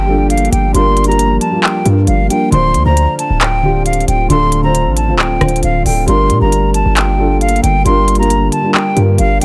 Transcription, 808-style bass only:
Already playing: G1
0.52 G1
0.75 G1
1.86 G2
2.08 G1
2.52 D1
2.74 D2
2.86 D2
3.30 D1
4.08 D1
4.30 D1
4.86 A1
5.13 D1
5.41 D1
5.63 D1
5.86 D1
6.08 G1
6.30 A#2
6.41 G1
6.86 G1
7.63 G1
7.86 G1
8.97 G2
9.19 G1

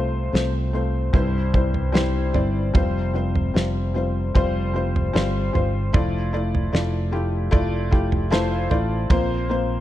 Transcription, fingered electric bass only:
Already playing: C2
0.33 C2
1.14 C2
2.34 G1
2.75 F1
3.55 F1
4.35 F1
5.15 G1
5.55 G1
5.94 F1
6.73 F1
7.53 F1
8.71 A1
9.10 A#1

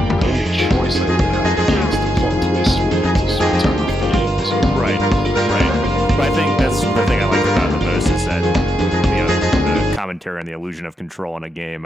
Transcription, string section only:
Already playing: G4 G5
0.22 G#4 G#5
3.40 G4 G5
4.14 F4 F5
8.06 G#4 G#5

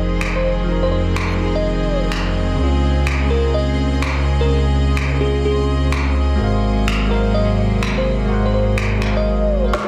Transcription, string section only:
Already playing: D#3 G#3 C4 G#4 D#5
2.59 C#3
6.40 C3
6.66 F#3
6.94 A#3

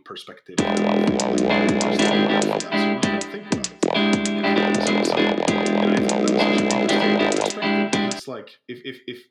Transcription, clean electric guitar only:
0.58 G#3 D4 E4 G4
1.50 G#3 D4 E4 G#4
1.99 G#3 D4 E4 G4
2.11 G#3 D4 E4 G4
2.29 G#3 D4 E4 G4
2.72 G#3 D4 E4 G4
3.02 G#3 D4 E4 G4
3.94 G#3 D4 E4 G4
4.43 G#3 D4 E4 G4
4.56 G#3 D4 E4 G4
4.86 G#3 D4 E4 G#4
5.17 G#3 D4 E4 G#4
5.47 G#3 D4 E4 G4
6.39 G#3 D4 E4 G#4
6.88 G#3 D4 E4 G4
7.01 G#3 D4 E4 G4
7.19 G#3 D4 E4 G4
7.62 G#3 D4 E4 G4
7.93 G#3 D4 E4 G4

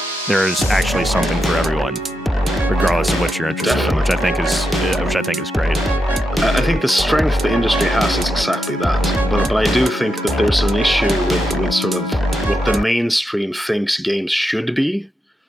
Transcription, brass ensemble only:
0.93 C#4 F#4 C#5
1.13 C#4 F#4 C#5
2.57 C#4 F#4 C#5
2.78 C#4 F#4 C#5
4.22 C#4 F#4 C#5
4.42 C#4 F#4 C#5
5.86 C#4 F#4 C#5
6.06 C#4 F#4 C#5
7.50 C#4 F#4 C#5
7.71 C#4 F#4 C#5
9.15 C#4 F#4 C#5
9.35 C#4 F#4 C#5
10.79 C#4 F#4 C#5
11.00 C#4 F#4 C#5
12.44 C#4 F#4 C#5
12.64 C#4 F#4 C#5

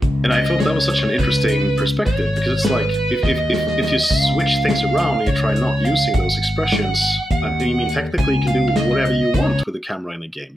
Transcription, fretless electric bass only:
0.02 C#2
1.19 C#2
2.07 G#1
3.24 D#2
4.11 C#2
5.27 C#2
6.14 G#1
7.31 D#2
8.18 C#2
9.34 C#2

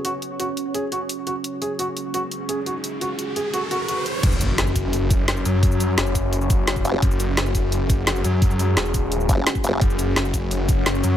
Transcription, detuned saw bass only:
4.23 F#1
4.58 F#1
5.45 F#2
5.98 F#1
7.02 F#1
7.37 F#1
8.24 F#2
8.77 E1
9.81 F#1
10.16 F#1
11.04 F#2

